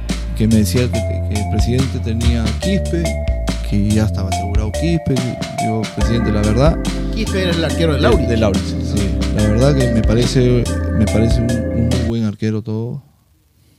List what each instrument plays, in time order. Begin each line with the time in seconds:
Already playing: detuned saw bass A1, synth bell D5
0.09 snare, closed hi-hat
0.51 detuned saw bass F2, closed hi-hat
0.75 snare
0.93 synth bell E5, closed hi-hat
1.35 synth bell F5, closed hi-hat
1.59 kick
1.78 snare, closed hi-hat
2.20 detuned saw bass D2, snare, closed hi-hat
2.45 snare
2.62 detuned saw bass D2, synth bell D5, closed hi-hat
2.85 closed hi-hat
3.05 synth bell E5, closed hi-hat
3.28 detuned saw bass A1, kick
3.47 snare, closed hi-hat
3.89 detuned saw bass F2, closed hi-hat
4.32 synth bell F5, closed hi-hat
4.55 kick
4.74 detuned saw bass D2, synth bell D5, closed hi-hat
5.16 synth bell E5, snare, closed hi-hat
5.41 snare
5.58 synth bell F5, closed hi-hat
5.83 snare
5.99 detuned saw bass C2, tonewheel organ D3 G3, synth bell C5, kick, closed hi-hat
6.03 tonewheel organ C4 E4
6.44 closed hi-hat
6.66 detuned saw bass G1, kick
6.85 snare, closed hi-hat
7.26 detuned saw bass E2, tonewheel organ D3 G3, closed hi-hat
7.30 tonewheel organ C4 D4
7.51 snare
7.69 synth bell D5, closed hi-hat
8.12 synth bell E5, kick, closed hi-hat
8.54 snare, closed hi-hat
8.96 detuned saw bass C2, snare, closed hi-hat
9.21 snare
9.37 detuned saw bass C2, tonewheel organ D3 G3, synth bell C5, closed hi-hat
9.42 tonewheel organ C4 E4
9.61 closed hi-hat
9.80 synth bell D5, closed hi-hat
10.04 detuned saw bass G1, kick
10.22 snare, closed hi-hat
10.64 detuned saw bass E2, tonewheel organ D3 G3, closed hi-hat
10.68 tonewheel organ C4 D4
11.07 synth bell E5, closed hi-hat
11.31 kick
11.49 detuned saw bass E2, synth bell C5, closed hi-hat
11.72 detuned saw bass E2
11.91 synth bell D5, snare, closed hi-hat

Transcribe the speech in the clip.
que me decía que, el presidente tenía Quispe, que ya estaba asegurado Quispe. Le digo, presidente, la verdad, Quispe era el arquero de Lauritz. De Lauritz, sí. La verdad que me parece, me parece un, un muy buen arquero todo.